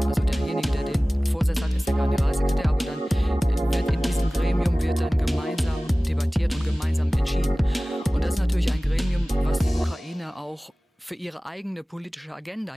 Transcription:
Already playing: G#3 C#4 F4 G#4
0.02 closed hi-hat
0.17 C#2 G#3 C#4 F4 G#4, kick
0.33 snare, closed hi-hat
0.63 C#2 G#3 C#4 F4 G#4, kick, cross-stick, snare, closed hi-hat
0.94 C#2, kick, closed hi-hat
1.10 closed hi-hat
1.26 closed hi-hat
1.41 B1, kick
1.56 cross-stick, snare, closed hi-hat
1.87 C#2 G#3 C#4 F4 G#4, closed hi-hat
2.18 F#1 A#3 C#4 F#4 G#4, kick, closed hi-hat
2.33 closed hi-hat
2.49 closed hi-hat
2.64 F#1 A#3 C#4 F#4 G#4, kick
2.80 snare, closed hi-hat
3.11 C#2 A#3 C#4 F#4 G#4, kick, closed hi-hat
3.42 A#1 A#3 C#4 F4 G#4, kick, closed hi-hat
3.57 closed hi-hat
3.73 snare, closed hi-hat
3.88 G#1, kick, cross-stick
4.04 cross-stick, snare, closed hi-hat
4.19 closed hi-hat
4.34 G#1 A#3 C#4 F4 G#4, closed hi-hat
4.65 D#2 A#3 D#4 F4 F#4, kick, closed hi-hat
4.81 closed hi-hat
4.96 closed hi-hat
5.12 D#2 A#3 D#4 F4 F#4, kick
5.28 snare, closed hi-hat
5.58 D#2 A#3 D#4 F4 F#4, kick, cross-stick, snare, closed hi-hat
5.89 D#2, kick, closed hi-hat
6.05 closed hi-hat
6.20 closed hi-hat
6.36 C#2, kick
6.51 cross-stick, snare, closed hi-hat
6.82 D#2, closed hi-hat
7.13 F#1 A#3 C#4 F#4 G#4, kick, closed hi-hat
7.28 closed hi-hat
7.44 closed hi-hat
7.59 F#1 A#3 C#4 F#4 G#4, kick
7.75 snare, closed hi-hat
8.05 C#2 A#3 C#4 F#4 G#4, kick, closed hi-hat
8.37 A#1, closed hi-hat
8.52 closed hi-hat
8.68 snare, closed hi-hat
8.83 F#1
8.99 cross-stick, snare, closed hi-hat
9.29 F#1 A#3 C#4 F#4 G#4, closed hi-hat
9.60 D#2 A#3 D#4 F4 F#4, kick, crash

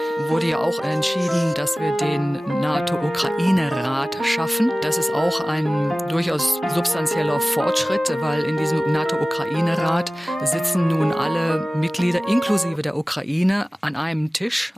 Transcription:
Already playing: D#4 A#4 D#5 D#6
0.31 A#3 A#4 A#5
0.79 G3 G4 C5 G5
1.28 E4 E5 E6
1.76 G#3 G#4 G#5
2.00 F3 F4 F5
2.44 C#5
2.49 C4 C5 C6
2.74 F3 F4 F5
3.00 A#4
3.22 G#3 G#4 G#5
3.46 A#3 A#4 A#5
3.71 D#4 G#4 D#5 D#6
3.96 G#4
4.19 A#3 A#4 A#5
4.68 G3 G4 G5
5.17 E4 E5 E6
5.65 G#3 G#4 C5 G#5
5.90 F3 F4 F5
6.38 C4 G#4 C5 C6
6.62 F3 F4 F5
6.88 A#4
7.11 G#3 G#4 G#5
7.35 A#3 A#4 A#5
7.59 D#4 C5 D#5 D#6
7.85 C5
8.08 A#3 A#4 A#5
8.57 G3 G4 G5
9.05 E4 E5 E6
9.54 G#3 G#4 C5 G#5
9.78 F3 F4 F5
10.27 C4 C5 D#5 C6
10.52 F3 F4 F5
10.75 C#5
11.00 G#3 G#4 G#5
11.25 A#3 A#4 A#5
11.49 D#4 A#4 D#5 D#6
11.98 A#3 A#4 A#5
12.23 C#5
12.46 G3 G4 G5
12.71 C5

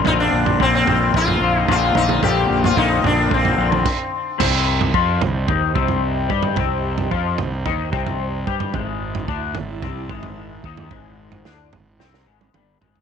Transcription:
Already playing: F5
0.04 A#1 A#2 D3 A#3 C4 D#4 F4 C5 D5 A#5, kick, floor tom
0.20 D4
0.32 A#1
0.45 A#3 C4 F4, floor tom
0.59 A#1 A#2 D3 A#3 C4 F4, kick
0.75 C4
0.87 A#1 D3 A#3 C4 F4, floor tom
1.00 A#3 C4 F4
1.14 A#1 D3 A#3 C4 F4, kick
1.27 A#3 C4 F4, floor tom
1.40 A#1 D3 A#3 C4 F4
1.54 A#3 C4 F4
1.60 D#4
1.67 A#1 A#2 D3 A#3 C4 F4, kick, floor tom
1.71 F4
1.94 A#1 D3 A#3 C4 D#4 F4, mid tom
2.07 A#3 C4 F4, mid tom
2.21 A#1 A#2 D3 A#3 C4 F4 G4 G5, kick, floor tom
2.49 A#1
2.63 A#3 C4 F4, floor tom
2.76 A#1 A#2 D3 A#3 C4 D#4 F4, kick
3.02 A#1 D3 A#3 C4 D4 F4, floor tom
3.15 A#3 C4 F4
3.28 A#1 D3 A#3 C4 F4, kick
3.34 C4
3.42 A#3 C4 F4, floor tom
3.56 A#1 D3 A#3 C4 F4
3.70 A#3 C4 F4, mid tom
3.86 kick, crash
4.38 C2 C3 C4 D#5, kick, floor tom, crash
4.42 G4 C5 G5
4.81 floor tom
4.94 F2 F3 F4, kick
5.21 C2 C3, floor tom, mid tom
5.48 D#2 D#3 D#4, kick, floor tom
5.74 C2 C3 C4, kick
5.88 floor tom
6.29 G2 G3 G4, kick
6.42 floor tom
6.56 C2 C3 C4, kick, floor tom
6.98 floor tom
7.11 F2 F3 F4, kick
7.38 C2 C3, floor tom, mid tom
7.66 D#2 D#3 D#4, kick, floor tom
7.92 C2 C3 C4, kick
8.07 floor tom
8.47 G2 G3 G4, kick
8.60 floor tom
8.74 G#1 G#2 G#3 E4 E5 A5, kick, floor tom
9.15 floor tom
9.28 D2 D3 D4, kick
9.55 G#1 A2, floor tom, mid tom
9.82 C2 C3 C4, kick, floor tom
10.09 G#1 G#2 G#3, kick
10.23 floor tom
10.64 D#2 D#3 D#4, kick
10.77 floor tom
10.89 G#1 G#2 G#3 F#5, kick, floor tom
11.32 floor tom
11.45 D2 D3 D4, snare
11.73 G#1 A2, floor tom, mid tom
11.99 C2 C3 C4, snare
12.14 snare
12.26 G#1 G#2 G#3
12.41 high tom
12.54 G1 G2 G3, mid tom
12.81 G#1 G#2 G#3, floor tom
12.95 floor tom

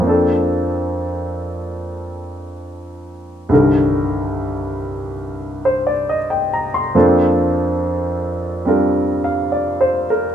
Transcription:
Already playing: F2
0.00 F3 A#3 C4
0.07 D4 A4
3.49 C2 G2 D3 D#3
3.54 A#4
5.65 C5
5.87 D5
6.09 D#5
6.30 G5
6.53 A#5
6.74 C6
6.95 F2 F3 A#3 C4 D4 A4
8.65 G3 C4 D4 F4 A#4
9.24 F5
9.52 D5
9.81 C5
10.10 A#4

